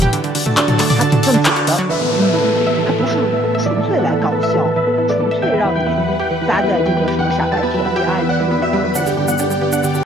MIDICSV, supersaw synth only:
0, 0, Header, 1, 2, 480
1, 0, Start_track
1, 0, Tempo, 441176
1, 140, Time_signature, 4, 2, 24, 8
1, 10915, End_track
2, 0, Start_track
2, 0, Title_t, "Supersaw synth"
2, 0, Program_c, 0, 81
2, 2060, Note_on_c, 0, 76, 99
2, 2140, Note_off_c, 0, 76, 0
2, 2180, Note_on_c, 0, 69, 66
2, 2260, Note_off_c, 0, 69, 0
2, 2300, Note_on_c, 0, 69, 61
2, 2380, Note_off_c, 0, 69, 0
2, 2419, Note_on_c, 0, 76, 95
2, 2499, Note_off_c, 0, 76, 0
2, 2541, Note_on_c, 0, 69, 63
2, 2620, Note_off_c, 0, 69, 0
2, 2660, Note_on_c, 0, 69, 63
2, 2740, Note_off_c, 0, 69, 0
2, 2780, Note_on_c, 0, 69, 65
2, 2859, Note_off_c, 0, 69, 0
2, 2901, Note_on_c, 0, 76, 91
2, 2980, Note_off_c, 0, 76, 0
2, 3021, Note_on_c, 0, 69, 63
2, 3100, Note_off_c, 0, 69, 0
2, 3141, Note_on_c, 0, 69, 62
2, 3220, Note_off_c, 0, 69, 0
2, 3261, Note_on_c, 0, 76, 96
2, 3340, Note_off_c, 0, 76, 0
2, 3381, Note_on_c, 0, 69, 62
2, 3460, Note_off_c, 0, 69, 0
2, 3500, Note_on_c, 0, 69, 62
2, 3580, Note_off_c, 0, 69, 0
2, 3620, Note_on_c, 0, 76, 94
2, 3699, Note_off_c, 0, 76, 0
2, 3739, Note_on_c, 0, 69, 62
2, 3819, Note_off_c, 0, 69, 0
2, 3861, Note_on_c, 0, 69, 60
2, 3940, Note_off_c, 0, 69, 0
2, 3981, Note_on_c, 0, 74, 94
2, 4060, Note_off_c, 0, 74, 0
2, 4100, Note_on_c, 0, 69, 63
2, 4179, Note_off_c, 0, 69, 0
2, 4220, Note_on_c, 0, 69, 64
2, 4299, Note_off_c, 0, 69, 0
2, 4339, Note_on_c, 0, 78, 94
2, 4419, Note_off_c, 0, 78, 0
2, 4460, Note_on_c, 0, 69, 64
2, 4539, Note_off_c, 0, 69, 0
2, 4580, Note_on_c, 0, 69, 62
2, 4659, Note_off_c, 0, 69, 0
2, 4701, Note_on_c, 0, 69, 64
2, 4780, Note_off_c, 0, 69, 0
2, 4821, Note_on_c, 0, 76, 96
2, 4900, Note_off_c, 0, 76, 0
2, 4941, Note_on_c, 0, 69, 61
2, 5020, Note_off_c, 0, 69, 0
2, 5061, Note_on_c, 0, 69, 62
2, 5140, Note_off_c, 0, 69, 0
2, 5181, Note_on_c, 0, 76, 97
2, 5260, Note_off_c, 0, 76, 0
2, 5302, Note_on_c, 0, 69, 63
2, 5380, Note_off_c, 0, 69, 0
2, 5421, Note_on_c, 0, 69, 62
2, 5500, Note_off_c, 0, 69, 0
2, 5540, Note_on_c, 0, 74, 91
2, 5620, Note_off_c, 0, 74, 0
2, 5660, Note_on_c, 0, 69, 63
2, 5740, Note_off_c, 0, 69, 0
2, 5781, Note_on_c, 0, 69, 61
2, 5860, Note_off_c, 0, 69, 0
2, 5900, Note_on_c, 0, 79, 100
2, 5979, Note_off_c, 0, 79, 0
2, 6021, Note_on_c, 0, 71, 64
2, 6100, Note_off_c, 0, 71, 0
2, 6140, Note_on_c, 0, 71, 64
2, 6219, Note_off_c, 0, 71, 0
2, 6260, Note_on_c, 0, 79, 91
2, 6339, Note_off_c, 0, 79, 0
2, 6380, Note_on_c, 0, 71, 63
2, 6459, Note_off_c, 0, 71, 0
2, 6500, Note_on_c, 0, 71, 62
2, 6579, Note_off_c, 0, 71, 0
2, 6620, Note_on_c, 0, 71, 66
2, 6699, Note_off_c, 0, 71, 0
2, 6740, Note_on_c, 0, 79, 90
2, 6819, Note_off_c, 0, 79, 0
2, 6860, Note_on_c, 0, 71, 63
2, 6939, Note_off_c, 0, 71, 0
2, 6979, Note_on_c, 0, 71, 62
2, 7059, Note_off_c, 0, 71, 0
2, 7099, Note_on_c, 0, 79, 93
2, 7179, Note_off_c, 0, 79, 0
2, 7220, Note_on_c, 0, 71, 62
2, 7299, Note_off_c, 0, 71, 0
2, 7339, Note_on_c, 0, 71, 64
2, 7419, Note_off_c, 0, 71, 0
2, 7459, Note_on_c, 0, 79, 91
2, 7539, Note_off_c, 0, 79, 0
2, 7580, Note_on_c, 0, 71, 62
2, 7660, Note_off_c, 0, 71, 0
2, 7700, Note_on_c, 0, 71, 61
2, 7779, Note_off_c, 0, 71, 0
2, 7819, Note_on_c, 0, 78, 94
2, 7899, Note_off_c, 0, 78, 0
2, 7940, Note_on_c, 0, 71, 66
2, 8019, Note_off_c, 0, 71, 0
2, 8059, Note_on_c, 0, 71, 61
2, 8139, Note_off_c, 0, 71, 0
2, 8180, Note_on_c, 0, 81, 92
2, 8259, Note_off_c, 0, 81, 0
2, 8300, Note_on_c, 0, 71, 66
2, 8379, Note_off_c, 0, 71, 0
2, 8419, Note_on_c, 0, 71, 60
2, 8499, Note_off_c, 0, 71, 0
2, 8540, Note_on_c, 0, 71, 64
2, 8620, Note_off_c, 0, 71, 0
2, 8660, Note_on_c, 0, 79, 91
2, 8740, Note_off_c, 0, 79, 0
2, 8781, Note_on_c, 0, 71, 61
2, 8860, Note_off_c, 0, 71, 0
2, 8901, Note_on_c, 0, 71, 63
2, 8980, Note_off_c, 0, 71, 0
2, 9021, Note_on_c, 0, 78, 94
2, 9100, Note_off_c, 0, 78, 0
2, 9141, Note_on_c, 0, 71, 61
2, 9220, Note_off_c, 0, 71, 0
2, 9261, Note_on_c, 0, 71, 61
2, 9340, Note_off_c, 0, 71, 0
2, 9380, Note_on_c, 0, 76, 96
2, 9459, Note_off_c, 0, 76, 0
2, 9501, Note_on_c, 0, 71, 65
2, 9580, Note_off_c, 0, 71, 0
2, 9621, Note_on_c, 0, 71, 63
2, 9700, Note_off_c, 0, 71, 0
2, 9740, Note_on_c, 0, 78, 98
2, 9820, Note_off_c, 0, 78, 0
2, 9860, Note_on_c, 0, 67, 66
2, 9940, Note_off_c, 0, 67, 0
2, 9979, Note_on_c, 0, 67, 63
2, 10059, Note_off_c, 0, 67, 0
2, 10098, Note_on_c, 0, 78, 91
2, 10178, Note_off_c, 0, 78, 0
2, 10219, Note_on_c, 0, 67, 67
2, 10299, Note_off_c, 0, 67, 0
2, 10340, Note_on_c, 0, 67, 64
2, 10419, Note_off_c, 0, 67, 0
2, 10460, Note_on_c, 0, 67, 65
2, 10539, Note_off_c, 0, 67, 0
2, 10581, Note_on_c, 0, 78, 93
2, 10660, Note_off_c, 0, 78, 0
2, 10701, Note_on_c, 0, 67, 60
2, 10780, Note_off_c, 0, 67, 0
2, 10821, Note_on_c, 0, 67, 61
2, 10900, Note_off_c, 0, 67, 0
2, 10915, End_track
0, 0, End_of_file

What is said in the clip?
就是他挺正经的，嗯，他不是纯粹来搞笑，纯粹让你扎在这个什么傻白甜恋爱剧里面，就是那种。